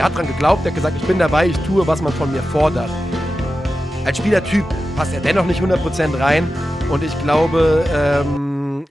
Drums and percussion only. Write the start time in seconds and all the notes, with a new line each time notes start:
0.23 open hi-hat
0.49 kick, open hi-hat
0.75 open hi-hat
1.02 snare, open hi-hat
1.28 kick, open hi-hat
1.55 kick, open hi-hat
1.81 open hi-hat
2.08 snare, open hi-hat
2.35 open hi-hat
2.60 kick, open hi-hat
2.87 open hi-hat
3.12 snare, open hi-hat
3.39 kick, open hi-hat
3.65 kick, open hi-hat
3.91 open hi-hat
4.18 snare, open hi-hat
4.44 open hi-hat
4.70 kick, open hi-hat
4.96 open hi-hat
5.23 snare, open hi-hat
5.50 kick, open hi-hat
5.76 kick, open hi-hat
6.02 open hi-hat
6.29 snare, open hi-hat
6.54 open hi-hat
6.81 kick, open hi-hat
7.07 open hi-hat
7.33 snare, open hi-hat
7.60 kick, open hi-hat
7.86 kick, open hi-hat
8.12 open hi-hat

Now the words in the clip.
er hat dran geglaubt, er hat gesagt, ich bin dabei, ich tue, was man von mir fordert. Als Spielertyp passt er dennoch nicht 100% rein und ich glaube, ähm,